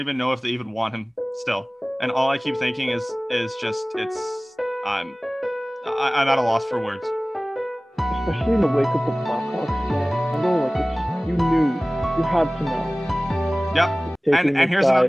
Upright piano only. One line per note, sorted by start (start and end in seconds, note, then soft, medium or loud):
1.17 1.77 B4 loud
1.82 1.99 C#5 medium
2.03 2.43 B4 medium
2.45 2.85 A4 medium
2.88 3.05 B4 medium
3.09 3.26 A4 medium
3.30 3.60 B4 medium
3.62 3.92 A4 medium
3.94 4.11 F#4 medium
4.15 4.32 A4 medium
4.58 5.18 B4 loud
5.23 5.39 C#5 medium
5.43 5.83 B4 medium
5.86 6.26 A4 medium
6.29 6.46 B4 loud
6.49 6.66 A4 medium
6.71 7.01 B4 medium
7.02 7.33 A4 medium
7.35 7.52 G4 medium
7.56 7.73 B4 medium
7.99 8.58 B5 loud
8.63 8.80 C#6 medium
8.84 9.24 B5 loud
9.25 9.66 A5 medium
9.68 9.85 B5 medium
9.90 10.07 A5 medium
10.11 10.41 B5 medium
10.43 10.73 A5 medium
10.75 10.92 F#5 medium
10.96 11.13 A5 medium
11.39 11.99 B5 loud
12.03 12.20 C#6 medium
12.23 12.64 B5 medium
12.67 13.07 A5 medium
13.09 13.26 B5 loud
13.30 13.47 A5 medium
13.52 13.82 B5 medium
13.83 14.13 A5 medium